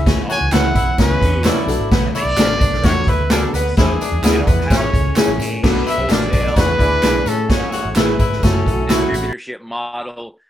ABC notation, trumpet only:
X:1
M:4/4
L:1/8
Q:1/4=129
K:Bdor
V:1 name="Trumpet"
z g f2 B2 d2 | z d3 c B A B | G3 B c3 z | z e d2 B3 A |
c2 B2 A2 F2 |]